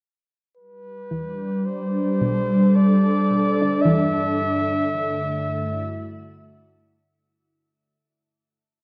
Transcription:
0.57 3.84 G3 medium
0.57 1.67 B4 medium
1.11 2.42 E3 medium
1.21 5.14 D4 medium
1.66 2.77 C5 medium
1.84 5.14 A4 medium
2.02 5.13 D5 medium
2.21 4.06 B2 medium
2.76 3.83 D5 medium
3.61 7.38 D4 medium
3.82 7.10 G2 medium
3.82 7.61 E3 medium
3.82 6.55 E5 medium
4.13 7.09 D3 medium
4.34 7.12 A3 medium
5.25 7.09 E4 medium
5.30 7.10 F#4 medium

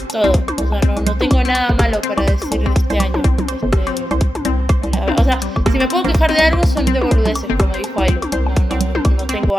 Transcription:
0.00 9.50 C4 medium
0.00 6.17 C5 medium
0.10 closed hi-hat medium
0.10 high woodblock medium
0.24 0.53 C2 loud
0.24 0.26 C4 loud
0.24 closed hi-hat soft
0.34 kick loud
0.34 closed hi-hat medium
0.48 0.50 C5 medium
0.48 closed hi-hat soft
0.48 high tom medium
0.48 high woodblock medium
0.58 0.89 C2 loud
0.58 closed hi-hat medium
0.72 high woodblock medium
0.82 0.85 C4 loud
0.82 kick loud
0.82 closed hi-hat medium
0.97 1.26 C2 loud
0.97 closed hi-hat soft
0.97 high woodblock soft
1.06 1.09 C5 medium
1.06 closed hi-hat loud
1.06 low conga loud
1.21 high tom medium
1.31 1.62 C2 medium
1.31 kick loud
1.31 closed hi-hat medium
1.31 high woodblock medium
1.45 1.47 C4 loud
1.45 closed hi-hat soft
1.55 closed hi-hat medium
1.55 high woodblock soft
1.69 1.98 G1 medium
1.69 1.71 C5 medium
1.69 kick medium
1.79 kick loud
1.79 cross-stick loud
1.79 closed hi-hat medium
1.79 high woodblock soft
1.93 closed hi-hat soft
1.93 high woodblock medium
2.03 2.06 C4 loud
2.03 closed hi-hat medium
2.18 2.47 C2 loud
2.18 closed hi-hat soft
2.18 high woodblock medium
2.27 2.30 C5 medium
2.27 kick loud
2.27 closed hi-hat medium
2.42 closed hi-hat soft
2.42 high tom medium
2.42 high woodblock soft
2.52 2.83 C2 loud
2.52 closed hi-hat medium
2.52 high woodblock medium
2.66 2.68 C4 loud
2.66 kick medium
2.66 high woodblock soft
2.76 kick loud
2.76 closed hi-hat medium
2.90 3.19 C2 loud
2.90 2.92 C5 medium
2.90 closed hi-hat soft
3.00 closed hi-hat loud
3.00 low conga medium
3.00 high woodblock medium
3.14 high tom medium
3.14 high woodblock medium
3.24 3.56 C2 medium
3.24 3.27 C4 loud
3.24 kick loud
3.24 closed hi-hat medium
3.24 high woodblock soft
3.38 closed hi-hat soft
3.38 high tom medium
3.38 low conga medium
3.48 3.51 C5 medium
3.48 closed hi-hat medium
3.48 high woodblock soft
3.63 3.92 G1 medium
3.73 kick loud
3.73 cross-stick loud
3.73 closed hi-hat medium
3.73 high woodblock medium
3.87 3.89 C4 loud
3.87 closed hi-hat soft
3.87 high woodblock medium
3.97 closed hi-hat loud
4.11 4.40 C2 medium
4.11 4.13 C5 medium
4.11 closed hi-hat soft
4.11 high woodblock soft
4.21 kick loud
4.21 closed hi-hat medium
4.35 closed hi-hat soft
4.35 high tom medium
4.35 high woodblock medium
4.45 4.77 C2 loud
4.45 4.48 C4 loud
4.45 closed hi-hat loud
4.69 4.72 C5 medium
4.69 kick loud
4.69 closed hi-hat medium
4.69 high woodblock medium
4.83 5.13 C2 loud
4.83 closed hi-hat soft
4.93 closed hi-hat loud
4.93 low conga medium
4.93 high woodblock medium
5.08 5.10 C4 loud
5.08 high tom medium
5.18 5.49 C2 medium
5.18 kick loud
5.18 closed hi-hat medium
5.18 high woodblock soft
5.32 5.34 C5 medium
5.32 closed hi-hat soft
5.42 5.45 G3 medium
5.42 closed hi-hat medium
5.56 5.85 G1 medium
5.56 kick medium
5.56 high woodblock medium
5.66 5.69 A#3 loud
5.66 kick loud
5.66 cross-stick loud
5.66 closed hi-hat medium
5.80 5.86 C4 medium
5.80 closed hi-hat soft
5.80 high woodblock soft
5.90 5.95 C4 medium
5.90 closed hi-hat loud
6.04 6.34 A#1 loud
6.04 6.07 A#3 loud
6.04 closed hi-hat soft
6.04 high woodblock soft
6.14 9.50 A#4 medium
6.14 kick loud
6.14 closed hi-hat medium
6.14 high woodblock soft
6.29 6.31 C4 loud
6.29 closed hi-hat soft
6.29 high tom medium
6.39 6.70 C2 loud
6.39 closed hi-hat medium
6.53 6.55 C5 medium
6.53 kick medium
6.53 high woodblock medium
6.63 kick loud
6.63 closed hi-hat medium
6.63 high woodblock medium
6.77 7.06 C2 loud
6.77 closed hi-hat soft
6.77 high woodblock soft
6.87 6.90 C4 loud
6.87 closed hi-hat medium
6.87 low conga medium
7.01 high tom medium
7.01 high woodblock soft
7.11 7.43 C2 medium
7.11 7.14 C5 medium
7.11 kick loud
7.11 closed hi-hat medium
7.25 closed hi-hat soft
7.25 high tom medium
7.25 low conga medium
7.25 high woodblock medium
7.35 closed hi-hat medium
7.35 high woodblock medium
7.50 7.79 G1 medium
7.50 7.52 C4 loud
7.60 kick loud
7.60 cross-stick loud
7.60 closed hi-hat medium
7.60 high woodblock soft
7.74 7.76 C5 medium
7.74 closed hi-hat soft
7.84 closed hi-hat medium
7.84 high woodblock medium
7.98 8.27 C2 loud
7.98 closed hi-hat soft
8.08 8.11 C4 loud
8.08 kick loud
8.08 closed hi-hat medium
8.22 closed hi-hat soft
8.22 high tom medium
8.22 high woodblock medium
8.32 8.64 C2 loud
8.32 8.35 C5 medium
8.32 closed hi-hat medium
8.47 high woodblock medium
8.56 kick loud
8.56 closed hi-hat medium
8.71 9.00 C2 loud
8.71 8.73 C4 loud
8.71 closed hi-hat soft
8.71 high woodblock soft
8.81 closed hi-hat medium
8.81 low conga medium
8.95 8.97 C5 medium
8.95 high tom medium
9.05 9.36 C2 medium
9.05 kick loud
9.05 closed hi-hat medium
9.05 high woodblock medium
9.19 closed hi-hat soft
9.29 9.32 C4 loud
9.29 closed hi-hat medium
9.29 high woodblock soft
9.43 9.50 G1 medium
9.43 kick medium

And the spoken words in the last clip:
todo. O sea, no, no tengo nada malo para decir de este año. Este, o sea, si me puedo quejar de algo son de boludeces, como dijo Ailu. No, no, no tengo